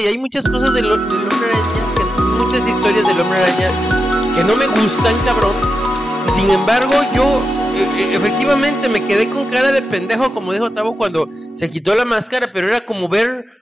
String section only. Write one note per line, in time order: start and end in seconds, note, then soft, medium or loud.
0.45 2.16 E3 medium
0.45 2.16 G#3 medium
0.45 3.87 B3 medium
0.45 7.11 F#4 medium
2.18 3.89 D#3 medium
2.18 3.89 F#3 medium
3.91 7.11 D#3 medium
3.91 7.11 A#3 medium
3.91 7.11 C#4 medium
7.14 10.49 D#3 medium
7.14 10.49 A#3 medium
7.14 10.49 C#4 medium
7.14 10.49 F#4 medium